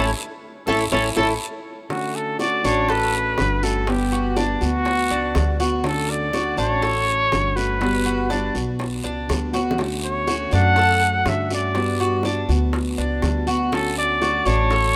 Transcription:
Already playing: upright bass A1
0.67 upright bass A1, steel-string acoustic guitar A3 C#4 E4, cuban tres C#4 E4 A4, trumpet A4, high bongo, long guiro
0.92 upright bass A1, steel-string acoustic guitar A3 C#4 E4, cuban tres C#4 E4 A4, trumpet A4, high bongo, long guiro
1.16 upright bass A1, steel-string acoustic guitar A3 C#4 E4, cuban tres C#4 E4 A4, trumpet A4, high bongo, long guiro
1.90 steel-string acoustic guitar D3 A3 C#4 F#4, trumpet F#4, high bongo, long guiro
2.16 trumpet A4
2.39 steel-string acoustic guitar D3 A3 C#4 F#4, cuban tres F#4, trumpet D5, high bongo, short guiro
2.64 upright bass A1, steel-string acoustic guitar A3 C#4 F#4, cuban tres D4, trumpet C#5, short guiro
2.89 cuban tres A4, trumpet B4, high bongo, long guiro
3.38 upright bass G1, steel-string acoustic guitar D3 A3 C#4 F#4, high bongo, low bongo, short guiro
3.63 steel-string acoustic guitar A3 C#4 F#4, trumpet A4, short guiro
3.87 steel-string acoustic guitar G3 B3, trumpet G4, high bongo, long guiro
4.12 cuban tres F#4, high bongo
4.36 steel-string acoustic guitar G3 B3 F#4, cuban tres D4, high bongo, short guiro
4.61 upright bass D2, steel-string acoustic guitar B3 F#4, trumpet F#4, high bongo, short guiro
4.85 high bongo, long guiro
5.10 upright bass C#2, cuban tres D4, high bongo
5.35 upright bass D2, steel-string acoustic guitar G3 B3 F#4, high bongo, low bongo, short guiro
5.60 steel-string acoustic guitar B3 F#4, cuban tres F#4, short guiro
5.84 steel-string acoustic guitar D3 A3 C#4 F#4, trumpet A4, high bongo, long guiro
6.10 trumpet D5
6.33 steel-string acoustic guitar D3 A3 C#4 F#4, cuban tres F#4, high bongo, short guiro
6.57 upright bass A1, steel-string acoustic guitar A3 C#4 F#4, cuban tres D4, trumpet C#5, short guiro
6.82 cuban tres A4, high bongo, long guiro
7.32 upright bass G1, steel-string acoustic guitar D3 A3 C#4 F#4, high bongo, low bongo, short guiro
7.56 steel-string acoustic guitar A3 C#4 F#4, trumpet B4, short guiro
7.81 steel-string acoustic guitar G3 B3 F#4, high bongo, long guiro
8.06 cuban tres F#4, high bongo
8.30 steel-string acoustic guitar G3 B3 F#4, cuban tres D4, high bongo, short guiro
8.55 upright bass B1, steel-string acoustic guitar B3 F#4, high bongo, short guiro
8.79 high bongo, long guiro
9.04 upright bass C#2, cuban tres D4, high bongo
9.29 upright bass D2, steel-string acoustic guitar G3 B3 F#4, high bongo, low bongo, short guiro
9.53 steel-string acoustic guitar B3 F#4, cuban tres F#4, high bongo, short guiro
9.71 low bongo
9.78 steel-string acoustic guitar D3 A3 C#4 F#4, high bongo, long guiro
10.04 trumpet C#5
10.27 steel-string acoustic guitar D3 A3 C#4 F#4, cuban tres F#4, high bongo, short guiro
10.51 upright bass F#2, steel-string acoustic guitar A3 C#4 F#4, cuban tres D4, trumpet F#5, short guiro
10.76 cuban tres A4, high bongo, long guiro
11.26 upright bass G2, steel-string acoustic guitar D3 A3 C#4 F#4, trumpet E5, high bongo, low bongo, short guiro
11.50 steel-string acoustic guitar A3 C#4 F#4, trumpet D5, short guiro
11.75 steel-string acoustic guitar G3 B3 F#4, high bongo, long guiro
12.00 cuban tres F#4, high bongo
12.23 steel-string acoustic guitar G3 B3 F#4, cuban tres D4, high bongo, short guiro
12.49 upright bass D2, steel-string acoustic guitar B3 F#4, high bongo, short guiro
12.73 high bongo, long guiro
12.98 upright bass C#2, cuban tres D4, high bongo
13.22 upright bass D2, steel-string acoustic guitar G3 B3 F#4, high bongo, low bongo, short guiro
13.47 steel-string acoustic guitar B3 F#4, cuban tres F#4, short guiro
13.72 steel-string acoustic guitar D3 A3 C#4 F#4, trumpet A4, high bongo, long guiro
13.98 trumpet D5
14.21 steel-string acoustic guitar D3 A3 C#4 F#4, cuban tres F#4, high bongo, short guiro
14.46 upright bass A1, steel-string acoustic guitar A3 C#4 F#4, cuban tres D4, trumpet C#5, short guiro
14.70 cuban tres A4, high bongo, long guiro

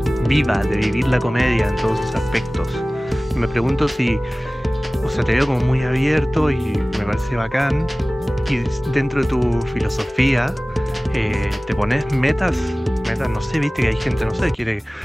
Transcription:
Already playing: ambient pad E3 E4 B4, harp G4 B4
0.03 808-style bass E1, synth keys B2 E3 G3, ambient pad G4, harp A4, kick, closed hi-hat
0.07 synth keys E4 G4
0.16 closed hi-hat
0.25 808-style bass E2, kick
0.35 harp G4, closed hi-hat
0.44 closed hi-hat
0.54 808-style bass B1, kick, closed hi-hat
0.63 harp A4, closed hi-hat
0.74 closed hi-hat
0.82 clap, closed hi-hat
0.93 closed hi-hat
1.01 808-style bass E1, harp B4, flute E5, kick, closed hi-hat
1.12 closed hi-hat
1.21 closed hi-hat
1.40 808-style bass E1, harp C5, flute G5, kick, closed hi-hat
1.58 808-style bass E1, harp A4, flute A5, kick, closed hi-hat
1.69 closed hi-hat
1.78 clap
1.88 harp G4, closed hi-hat
1.97 harp A4, closed hi-hat
2.02 closed hi-hat
2.07 closed hi-hat
2.12 closed hi-hat
2.16 808-style bass E1, harp B4, kick, open hi-hat
2.26 closed hi-hat
2.35 clap, closed hi-hat
2.45 closed hi-hat
2.54 808-style bass E1, harp A4, kick, closed hi-hat
2.65 closed hi-hat
2.72 synth keys B2 E3 G3 E4 G4, harp G4, flute G5
2.93 flute E5
3.12 808-style bass E1, harp A4, kick, crash
3.31 808-style bass E1, kick
3.41 harp G4
3.60 808-style bass B1
3.69 808-style bass E1, harp A4, kick
3.88 clap
4.07 808-style bass E1, harp B4, kick
4.45 harp C5
4.64 808-style bass E1, harp A4, kick
4.84 clap
4.94 808-style bass E1, harp G4, kick
5.03 harp A4
5.13 808-style bass E2
5.22 808-style bass E1, harp B4, kick
5.32 kick
5.41 clap
5.60 808-style bass E1, harp A4, kick
5.79 harp G4
5.98 808-style bass G1
6.08 808-style bass E1
6.17 808-style bass E1, harp A4, kick
6.37 808-style bass E2, kick
6.46 harp G4
6.75 808-style bass B1, harp A4, kick
6.94 clap
7.13 808-style bass E1, harp B4, kick
7.51 harp C5
7.70 808-style bass E1, harp A4, kick
7.89 clap
7.99 808-style bass E1, harp G4, kick
8.09 harp A4
8.19 808-style bass B1
8.28 808-style bass E1, harp B4, kick
8.38 kick
8.47 clap
8.66 808-style bass E1, harp A4, kick
8.85 harp G4
9.23 808-style bass E1, harp A4, kick, closed hi-hat
9.33 closed hi-hat
9.42 808-style bass E1, kick, closed hi-hat
9.52 harp G4, closed hi-hat
9.61 closed hi-hat
9.71 808-style bass B1
9.80 808-style bass E1, harp A4, kick, closed hi-hat
9.91 closed hi-hat
10.00 clap, closed hi-hat
10.10 closed hi-hat
10.19 808-style bass E1, harp B4, kick
10.29 closed hi-hat
10.38 closed hi-hat
10.48 closed hi-hat
10.57 harp C5, closed hi-hat
10.76 808-style bass E1, harp A4, kick, closed hi-hat
10.86 closed hi-hat
10.95 clap, closed hi-hat
11.05 808-style bass E1, harp G4, kick, closed hi-hat
11.14 harp A4, closed hi-hat
11.24 808-style bass E2
11.33 808-style bass E1, harp B4, kick, open hi-hat
11.43 kick, closed hi-hat
11.52 clap, closed hi-hat
11.63 closed hi-hat
11.72 808-style bass E1, harp A4, kick
11.82 closed hi-hat
11.91 harp G4, closed hi-hat
12.01 closed hi-hat
12.10 808-style bass G1, closed hi-hat
12.20 808-style bass E1
12.29 808-style bass E1, harp A4, kick, closed hi-hat
12.39 closed hi-hat
12.48 808-style bass E2, kick, closed hi-hat
12.58 harp G4, closed hi-hat
12.67 closed hi-hat
12.86 808-style bass B1, harp A4, kick, closed hi-hat
12.96 closed hi-hat
13.05 clap, closed hi-hat
13.15 closed hi-hat
13.24 808-style bass E1, harp B4, kick
13.35 closed hi-hat
13.44 closed hi-hat
13.54 closed hi-hat
13.63 harp C5, closed hi-hat
13.82 808-style bass E1, harp A4, kick, closed hi-hat
13.92 closed hi-hat
14.01 clap, closed hi-hat
14.11 808-style bass E1, harp G4, kick, closed hi-hat
14.20 harp A4, closed hi-hat
14.30 808-style bass B1, closed hi-hat
14.39 808-style bass E1, harp B4, kick, open hi-hat
14.49 kick, closed hi-hat

